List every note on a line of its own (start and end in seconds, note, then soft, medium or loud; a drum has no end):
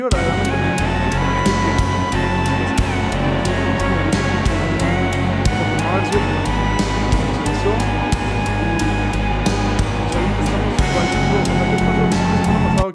0.11 0.67 F#1 medium
0.11 0.78 F#2 medium
0.11 0.78 C#3 medium
0.11 0.44 F#3 medium
0.11 0.45 A3 medium
0.11 0.46 C#4 medium
0.11 0.46 F#4 loud
0.11 kick loud
0.11 ride medium
0.15 0.52 F#5 loud
0.45 0.77 C#3 medium
0.45 0.63 F#3 medium
0.45 0.62 A3 medium
0.45 0.62 C#4 medium
0.45 0.61 F#4 medium
0.45 ride medium
0.50 0.87 G#5 medium
0.61 0.79 F#3 medium
0.61 0.80 A3 medium
0.61 0.80 C#4 medium
0.61 0.80 F#4 medium
0.78 1.07 E1 medium
0.78 2.11 F#2 medium
0.78 1.46 C#3 medium
0.78 1.11 F#3 medium
0.78 1.11 A3 medium
0.78 1.12 C#4 medium
0.78 1.13 F#4 medium
0.78 ride medium
0.85 1.19 A5 loud
0.94 1.12 F#3 medium
0.94 1.13 A3 medium
0.94 1.13 C#4 medium
1.11 1.40 F#1 medium
1.11 1.30 F#3 medium
1.11 1.28 A3 medium
1.11 1.28 C#4 medium
1.11 1.28 F#4 medium
1.11 muted overdriven electric guitar stroke soft
1.11 ride medium
1.17 2.16 B5 loud
1.29 1.63 F#3 medium
1.29 1.62 A3 medium
1.29 1.61 C#4 medium
1.29 1.61 F#4 medium
1.44 2.01 F#1 medium
1.44 3.12 A3 medium
1.44 snare loud
1.44 ride medium
1.61 1.76 F#3 medium
1.61 1.77 A3 medium
1.61 1.77 C#4 medium
1.61 1.79 F#4 medium
1.76 2.12 F#3 medium
1.76 2.12 A3 medium
1.76 2.11 C#4 medium
1.76 2.13 F#4 medium
1.76 kick medium
1.76 ride medium
2.11 2.68 F#1 medium
2.11 2.62 F#2 medium
2.11 2.63 C#3 medium
2.11 2.29 F#3 medium
2.11 2.27 A3 loud
2.11 2.27 C#4 loud
2.11 2.27 F#4 loud
2.11 2.81 A5 loud
2.11 ride medium
2.27 2.43 F#3 medium
2.27 2.43 A3 medium
2.27 2.43 C#4 medium
2.27 2.44 F#4 medium
2.43 2.78 C#3 medium
2.43 2.62 F#3 medium
2.43 2.61 A3 medium
2.43 2.60 C#4 medium
2.43 2.60 F#4 medium
2.43 snare soft
2.43 ride medium
2.60 2.78 F#3 medium
2.60 2.77 A3 medium
2.60 2.78 C#4 medium
2.60 2.79 F#4 medium
2.77 3.06 F#1 medium
2.77 3.43 F#2 medium
2.77 3.43 C#3 medium
2.77 3.11 F#3 medium
2.77 3.10 A3 medium
2.77 3.11 C#4 loud
2.77 3.12 F#4 loud
2.77 kick loud
2.77 ride medium
2.82 3.16 F#5 medium
3.11 3.40 F#1 medium
3.11 3.46 C#3 medium
3.11 3.29 F#3 medium
3.11 3.27 A3 medium
3.11 3.27 C#4 medium
3.11 3.27 F#4 medium
3.11 3.49 D5 medium
3.11 ride medium
3.27 3.44 F#3 medium
3.27 3.43 A3 medium
3.27 3.44 C#4 medium
3.27 3.46 F#4 medium
3.44 3.73 F#1 medium
3.44 4.12 F#2 medium
3.44 4.12 C#3 medium
3.44 3.78 F#3 medium
3.44 3.78 A3 medium
3.44 3.78 C#4 medium
3.44 3.79 F#4 loud
3.44 4.13 C#5 medium
3.44 ride medium
3.49 3.64 A3 loud
3.49 3.62 C#4 loud
3.63 3.80 F#3 medium
3.63 3.79 A3 medium
3.63 3.79 C#4 medium
3.79 4.07 F#1 medium
3.79 3.95 F#3 medium
3.79 3.94 A3 medium
3.79 3.94 C#4 medium
3.79 3.93 F#4 medium
3.79 muted overdriven electric guitar stroke soft
3.79 ride medium
3.94 4.29 F#3 medium
3.94 4.28 A3 medium
3.94 4.28 C#4 medium
3.94 4.28 F#4 medium
4.13 4.40 F#1 medium
4.13 5.46 A3 medium
4.13 4.44 C#5 medium
4.13 snare loud
4.13 ride medium
4.28 4.43 F#3 medium
4.28 4.44 A3 medium
4.28 4.43 C#4 medium
4.28 4.45 F#4 medium
4.44 4.73 F#1 medium
4.44 4.79 F#3 medium
4.44 4.79 A3 medium
4.44 4.79 C#4 medium
4.44 4.80 F#4 medium
4.44 4.82 E5 medium
4.44 kick medium
4.44 ride medium
4.79 5.45 F#1 medium
4.79 5.29 F#2 medium
4.79 5.30 C#3 medium
4.79 4.97 F#3 medium
4.79 4.95 A3 loud
4.79 4.95 C#4 medium
4.79 4.95 F#4 loud
4.79 5.30 F#5 medium
4.79 ride medium
4.95 5.13 F#3 medium
4.95 5.13 A3 medium
4.95 5.14 C#4 medium
4.95 5.15 F#4 medium
5.12 5.44 C#3 medium
5.12 5.31 F#3 medium
5.12 5.29 A3 medium
5.12 5.29 C#4 medium
5.12 5.29 F#4 medium
5.12 ride medium
5.29 5.46 F#3 medium
5.29 5.45 A3 medium
5.29 5.45 C#4 medium
5.29 5.46 F#4 medium
5.45 6.01 G#1 medium
5.45 6.12 G#2 medium
5.45 6.12 D#3 medium
5.45 5.79 F#3 medium
5.45 5.78 G#3 medium
5.45 5.79 B3 loud
5.45 5.79 D#4 loud
5.45 5.81 G#4 loud
5.45 5.80 F#5 loud
5.45 kick loud
5.45 ride medium
5.79 6.11 D#3 medium
5.79 6.12 F#3 medium
5.79 5.99 G#3 medium
5.79 5.97 B3 medium
5.79 5.97 D#4 medium
5.79 5.96 G#4 medium
5.79 6.11 G#5 loud
5.79 ride medium
5.97 6.13 G#3 medium
5.97 6.14 B3 medium
5.97 6.13 D#4 medium
5.97 6.15 G#4 medium
6.10 7.47 G#2 medium
6.10 6.80 D#3 medium
6.10 7.12 F#3 medium
6.10 6.45 G#3 medium
6.10 6.46 A5 medium
6.10 ride medium
6.14 6.41 F#1 medium
6.14 6.46 B3 medium
6.14 6.46 D#4 loud
6.14 6.47 G#4 loud
6.28 6.47 G#3 medium
6.28 6.47 B3 medium
6.28 6.46 D#4 medium
6.45 6.74 G#1 medium
6.45 6.64 G#3 medium
6.45 6.63 B3 medium
6.45 6.62 D#4 medium
6.45 6.62 G#4 medium
6.45 7.19 B5 loud
6.45 muted overdriven electric guitar stroke soft
6.45 ride medium
6.63 6.97 G#3 medium
6.63 6.97 B3 medium
6.63 6.96 D#4 medium
6.63 6.96 G#4 medium
6.79 7.34 G#1 medium
6.79 8.46 B3 medium
6.79 snare loud
6.79 ride medium
6.97 7.12 G#3 medium
6.97 7.12 B3 medium
6.97 7.13 D#4 medium
6.97 7.13 G#4 medium
7.12 7.44 F#3 medium
7.12 7.47 G#3 medium
7.12 7.47 B3 medium
7.12 7.47 D#4 medium
7.12 7.47 G#4 medium
7.12 kick medium
7.12 ride medium
7.45 8.01 G#1 medium
7.45 7.97 G#2 medium
7.45 7.97 D#3 medium
7.45 7.78 F#3 medium
7.45 7.64 G#3 medium
7.45 7.64 B3 medium
7.45 7.63 D#4 loud
7.45 7.62 G#4 loud
7.45 7.79 A5 medium
7.45 ride medium
7.64 7.78 G#3 medium
7.64 7.78 B3 medium
7.64 7.80 D#4 medium
7.64 7.80 G#4 medium
7.78 8.11 D#3 medium
7.78 8.11 F#3 medium
7.78 7.97 G#3 medium
7.78 7.97 B3 medium
7.78 7.97 D#4 medium
7.78 7.96 G#4 medium
7.78 10.12 G#5 medium
7.78 snare soft
7.78 ride medium
7.97 8.13 G#3 medium
7.97 8.13 B3 medium
7.97 8.14 D#4 medium
7.97 8.14 G#4 medium
8.12 8.40 G#1 loud
8.12 8.78 G#2 loud
8.12 8.79 D#3 medium
8.12 8.46 F#3 medium
8.12 8.44 G#3 medium
8.12 8.45 B3 medium
8.12 8.45 D#4 medium
8.12 8.46 G#4 medium
8.12 kick loud
8.12 ride medium
8.45 8.74 G#1 medium
8.45 8.78 D#3 medium
8.45 8.79 F#3 medium
8.45 8.64 G#3 medium
8.45 8.64 B3 medium
8.45 8.63 D#4 medium
8.45 8.62 G#4 medium
8.45 ride medium
8.63 8.79 G#3 medium
8.63 8.79 B3 medium
8.63 8.80 D#4 medium
8.63 8.80 G#4 medium
8.79 9.08 G#1 medium
8.79 9.46 G#2 medium
8.79 9.47 D#3 medium
8.79 9.79 F#3 medium
8.79 9.12 G#3 medium
8.79 9.12 B3 medium
8.79 9.13 D#4 loud
8.79 9.14 G#4 medium
8.79 ride medium
8.96 9.13 G#3 medium
8.96 9.13 B3 medium
8.96 9.13 D#4 medium
9.13 9.41 G#1 medium
9.13 9.31 G#3 medium
9.13 9.31 B3 medium
9.13 9.30 D#4 medium
9.13 9.29 G#4 medium
9.13 muted overdriven electric guitar stroke soft
9.13 ride medium
9.30 9.66 G#3 medium
9.30 9.64 B3 medium
9.30 9.65 D#4 medium
9.30 9.64 G#4 medium
9.46 9.74 G#1 medium
9.46 10.80 B3 medium
9.46 snare loud
9.46 ride medium
9.65 9.80 G#3 medium
9.65 9.81 B3 medium
9.65 9.81 D#4 medium
9.65 9.82 G#4 medium
9.79 10.07 G#1 medium
9.79 10.12 F#3 medium
9.79 10.14 G#3 medium
9.79 10.14 B3 medium
9.79 10.14 D#4 medium
9.79 kick medium
9.79 ride medium
9.83 10.14 G#4 medium
10.12 10.68 G#1 medium
10.12 10.63 G#2 medium
10.12 10.63 D#3 medium
10.12 10.45 F#3 medium
10.12 10.30 G#3 medium
10.12 10.30 B3 medium
10.12 10.28 D#4 medium
10.12 10.28 G#4 loud
10.12 ride medium
10.29 10.45 G#3 medium
10.29 10.45 B3 medium
10.29 10.46 D#4 medium
10.29 10.47 G#4 medium
10.45 10.77 D#3 medium
10.45 10.78 F#3 medium
10.45 10.63 G#3 medium
10.45 10.63 B3 medium
10.45 10.63 D#4 medium
10.45 10.62 G#4 medium
10.45 snare soft
10.45 ride medium
10.63 10.78 G#3 medium
10.63 10.78 B3 medium
10.63 10.78 D#4 medium
10.63 10.78 G#4 medium
10.78 11.03 F#1 medium
10.78 12.11 F#2 medium
10.78 11.46 C#3 loud
10.78 11.13 F#3 medium
10.78 11.13 A3 medium
10.78 11.12 C#4 medium
10.78 11.11 A4 loud
10.78 11.43 F#5 medium
10.78 kick loud
10.78 crash medium
11.11 11.38 F#1 medium
11.11 11.45 F#3 medium
11.11 11.45 A3 medium
11.11 11.45 C#4 medium
11.11 11.46 A4 medium
11.11 ride medium
11.45 11.71 F#1 medium
11.45 12.12 F#3 medium
11.45 12.11 A3 medium
11.45 12.12 C#4 medium
11.45 12.12 A4 medium
11.45 12.14 F#5 loud
11.45 ride medium
11.78 12.04 F#1 medium
11.78 12.84 A3 medium
11.78 ride medium
12.11 12.37 F#1 medium
12.11 12.84 F#2 medium
12.11 12.84 C#3 medium
12.11 12.77 F#3 medium
12.11 12.76 A3 medium
12.11 12.78 C#4 medium
12.11 12.78 A4 loud
12.11 12.46 A5 medium
12.11 snare loud
12.11 ride medium
12.44 12.70 E1 medium
12.44 12.84 F#3 medium
12.44 12.84 A5 medium
12.44 ride medium
12.77 12.84 F#1 medium
12.77 12.84 F#3 medium
12.77 12.84 A3 medium
12.77 12.84 C#4 medium
12.77 12.84 A4 medium
12.77 kick medium
12.77 ride medium